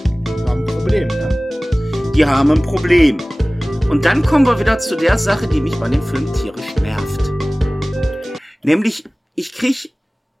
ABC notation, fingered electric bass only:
X:1
M:4/4
L:1/16
Q:"Swing 16ths" 1/4=143
K:Flyd
V:1 name="Fingered electric bass" clef=bass
A,,,3 A,,, A,,,8 z4 | A,,,3 A,,, A,,,8 z4 | A,,,3 A,,, A,,,8 z4 | A,,,3 A,,, A,,,8 z4 |
G,,,3 G,,, G,,,8 z4 |]